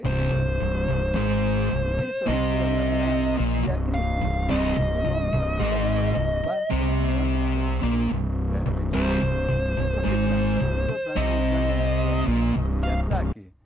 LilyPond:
<<
  \new Staff \with { instrumentName = "Lead electric guitar" } { \time 4/4 \key c \minor \tempo 4 = 54 c''4 c''4 ees''4 r8 f''8 | ees''2 r2 | c''4 c''4 ees''4 r8 f''8 | }
  \new Staff \with { instrumentName = "Distorted electric guitar" } { \clef bass \time 4/4 \key c \minor <c, c>16 c,16 c,16 c,16 <aes, aes>8 c,16 r16 <c c'>4 <bes, bes>16 c,8 c,16 | <c, c>16 c,16 c,16 c,16 <aes, aes>8 c,16 r16 <c c'>4 <bes, bes>16 c,8 c,16 | <c, c>16 c,16 c,16 c,16 <aes, aes>8 c,16 r16 <c c'>4 <bes, bes>16 c,8 c,16 | }
  \new Staff \with { instrumentName = "Fingered electric bass" } { \clef bass \time 4/4 \key c \minor c,,16 c,,16 c,,16 c,,16 aes,,8 c,,16 r16 c,4 bes,,16 c,,8 c,,16 | c,,16 c,,16 c,,16 c,,16 aes,,8 c,,16 r16 c,4 bes,,16 c,,8 c,,16 | c,,16 c,,16 c,,16 c,,16 aes,,8 c,,16 r16 c,4 bes,,16 c,,8 c,,16 | }
>>